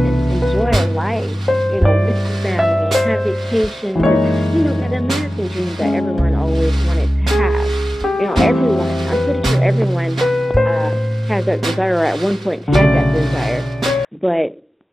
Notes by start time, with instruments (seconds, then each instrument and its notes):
Already playing: upright bass C2, grand piano B2 E3 A3 D4 B4
0.42 grand piano B4
0.72 upright bass G2, brush sweep, snare, hi-hat pedal
1.48 grand piano C5
1.81 upright bass G2, grand piano G3 E4, brush sweep
1.85 grand piano D5
2.59 grand piano E5
2.91 grand piano C5, brush sweep, snare, hi-hat pedal
3.63 muted upright bass stroke
3.95 grand piano E3 G#3
4.00 upright bass F#2, grand piano A#3 C#5, brush sweep
4.06 grand piano D#4
5.09 brush sweep, snare, hi-hat pedal
5.80 grand piano G#3 C#4
6.18 upright bass C#2, brush sweep
7.26 brush sweep, snare, hi-hat pedal
7.31 grand piano G#4
8.01 grand piano G4, muted upright bass stroke
8.36 upright bass F2, grand piano E3 G3 A3 C4, brush sweep, snare
9.12 grand piano B4
9.44 upright bass C3, brush sweep, snare, hi-hat pedal
10.17 grand piano B4, snare
10.54 upright bass A2, grand piano C5, brush sweep
11.63 brush sweep, snare, hi-hat pedal
12.68 grand piano D3
12.72 upright bass B1, grand piano F#3 A3 D5, brush sweep, snare
12.78 grand piano C#3
13.82 grand piano C#5, brush sweep, snare, hi-hat pedal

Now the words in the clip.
and enjoy a life you know with the family and have vacations and you know that american dream that everyone always wanted to have you know everyone i'm pretty sure everyone uh has that desire or at one point had that desire. But